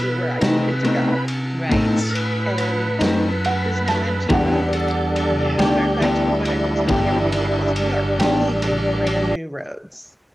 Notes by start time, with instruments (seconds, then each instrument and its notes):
Already playing: fingered electric bass B2, grand piano A4 C5 D#5, tonewheel organ B4
0.41 fingered electric bass C3, clean electric guitar A3 C4 D#4, snare, ride
0.83 clean electric guitar B2 A3 C4 D#4, ride
1.28 ride
1.69 fingered electric bass A2, clean electric guitar B2 A3 C4 D#4, tonewheel organ A4, kick, ride
2.10 tonewheel organ A#4
2.15 tonewheel organ B4, ride
2.58 ride
2.99 fingered electric bass F#2, clean electric guitar A3 C4 D#4, snare, ride
3.45 grand piano F#5, ride
3.88 grand piano A5, snare, ride
4.29 fingered electric bass E2, clean electric guitar E3 B3 D4 G4, tonewheel organ G3 D4, grand piano G4 D5, kick, ride
4.34 grand piano F#5
4.73 tonewheel organ A4, ride
5.16 tonewheel organ A4, ride
5.58 fingered electric bass D2, clean electric guitar B3 D4 G4, tonewheel organ G4, snare, ride
6.01 clean electric guitar E3 B3 D4 G4, tonewheel organ E4, ride
6.45 ride
6.88 fingered electric bass G1, clean electric guitar E3 B3 D4 G4, kick, ride
7.32 ride
7.76 ride
8.18 fingered electric bass A1, clean electric guitar D4 G4, snare, ride
8.23 clean electric guitar B3
8.62 ride
9.07 ride